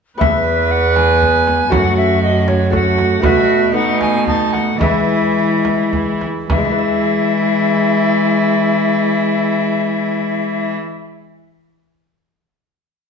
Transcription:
0.18 E2 B3 B4 E5, frame drum
0.71 F#5
0.96 G#5, frame drum
1.22 frame drum
1.47 frame drum
1.70 F#2 A3 F#4 C#5 F#5, frame drum
1.74 F#2
1.97 E5
2.23 D#5
2.48 C#5, frame drum
2.70 A3 F#4 C#5, frame drum
2.75 F#5
2.98 frame drum
3.20 B2 A3 F#4 B4 E5, frame drum
3.72 A3 D#4 B4 F#5
4.01 G#5, frame drum
4.27 A3 D#4 A5, frame drum
4.53 F#5, frame drum
4.79 E3 G#3 E4 B4 E5, frame drum
4.83 G#3
5.65 frame drum
5.93 frame drum
6.21 frame drum
6.50 E3 G#3 E4 E5, frame drum
6.58 G#3
6.65 E4
6.71 B4
6.79 E5

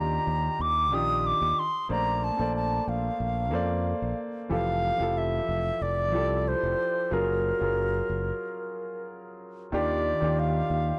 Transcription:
Already playing: D#2 D#3 D4 F4 G4 A#5
0.27 D#2
0.59 D#2 D6
0.91 A#1 D#3 D4 F4 G4 D#6
1.27 D6
1.41 D#2
1.59 C6
1.89 A#1 A3 A#3 C5 D5 A#5
2.24 A5
2.37 A#1 A#3 A4 C5
2.41 D5
2.56 A5
2.87 A#1 F5
3.20 A#1
3.51 F2 A#3 A4 C5
3.55 D5
4.02 A#1
4.49 F1 E3 F3 G4 A4 F5
4.98 F1 F3 E4 G4
5.02 A4
5.18 E5
5.49 F1
5.81 F1 D5
6.12 C2 F3 E4 G4
6.16 A4
6.48 C5
6.63 F1
7.11 F#1 F#3 F4 G#4 A#4
7.59 F#1 F#3 F4 G#4
7.63 A#4
8.09 F#1
9.72 D#2 D#3 D4 F4 G4 D5
10.20 D#2 D#3 D4 F4
10.24 G4
10.39 F5
10.70 D#2

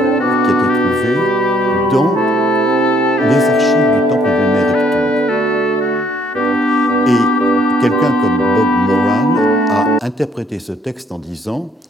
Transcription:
Already playing: A2 C4 D4 A4
0.01 C5
0.11 D5
0.20 B2 B3 D4 F#4 D6
0.70 G4
1.16 G3 G4 B5
1.66 F#4
2.16 C3 A3 E4 A4 A5
2.68 C4
3.18 D3 B3 D4 G4 E5
4.24 G4 D5
4.75 B4
5.29 A3 F#4 A4
5.81 F#4
6.35 G2 B3 D4 G4 D6
6.87 G2 B3 D4 G4
7.40 G2 B3 D4 G4
7.90 G2 B3 D4 G4 C6
8.38 G2 B3 D4 G4 B5
8.87 G2 B3 D4 G4
9.35 A2 A3 D4 F#4 A5
9.85 A2 A3 D4 F#4

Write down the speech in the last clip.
qui a été trouvé dans les archives du temple de Nereptum. Et quelqu'un comme Bob Moran a interprété ce texte en disant